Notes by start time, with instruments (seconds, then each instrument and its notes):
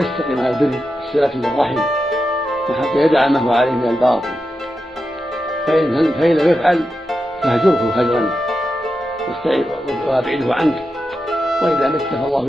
0.00 charango E4 G#4 B4 E5 G#5, muted trumpet D5
0.36 charango E4 B4 E5 G#5, muted trumpet E5
0.53 charango E4 B4 G#5
0.71 charango E4 G#4 B4 E5 G#5, muted trumpet E5
1.07 charango E4 B4 E5 G#5
1.25 charango E4 B4 G#5
1.42 charango E4 A4 C5 E5 A5
1.76 charango E4 C5 E5 A5, muted trumpet D5
1.94 charango E4 C5 A5
2.11 charango E4 A4 C5 E5 A5
2.46 charango E4 C5 E5 A5, muted trumpet C5
2.66 charango E4 C5 A5
2.83 charango E4 A4 C5 E5 A5
3.11 muted trumpet A4
3.16 charango E4 C5 E5, muted trumpet G4
3.20 charango A5
3.35 charango E4 C5 A5
3.52 charango E4 A4 C5 E5 A5, muted trumpet A4
3.89 charango E4 C5 E5 A5
4.06 charango E4 C5 A5
4.23 charango E4 G4 C5 E5 G5
4.59 charango E4 C5 E5 G5
4.77 charango E4 C5 G5
4.95 charango E4 G4 C5 E5 G5, muted trumpet D5
5.31 charango E4 C5 E5 G5
5.48 charango E4 C5 G5
5.67 charango E4 G4 C5 E5 G5
6.03 charango E4 C5 E5 G5
6.21 charango E4 C5 G5
6.39 charango E4 G4 C5 E5 G5
6.72 charango E4 C5 E5 G5
6.90 charango E4 C5 G5
7.09 charango A4 C5 F5
7.42 charango A4 C5 F5, muted trumpet E5
7.60 charango C5 F5
7.78 charango A4 C5
8.13 charango A4 C5 F5, muted trumpet D5
8.31 charango C5 F5
8.48 charango A4 C5 F5
8.83 charango A4 C5 F5, muted trumpet C5
9.01 charango C5 F5
9.19 charango A4 C5 F5, muted trumpet A4
9.53 charango A4 C5 F5
9.69 charango C5 F5
9.88 charango E4 G#4 B4 E5 G#5
10.24 charango E4 B4 E5 G#5
10.41 charango E4 B4 G#5
10.59 charango E4 G#4 B4 E5 G#5
10.93 charango E4 B4 E5 G#5, muted trumpet B4
11.09 charango E4 B4 G#5
11.15 muted trumpet D5
11.27 charango E4 G#4 B4 E5 G#5
11.32 muted trumpet E5
11.62 charango E4 B4 E5 G#5
11.81 charango E4 B4 G#5
11.99 charango E4 G#4 B4 E5 G#5, muted trumpet E5
12.05 muted trumpet G5
12.15 muted trumpet E5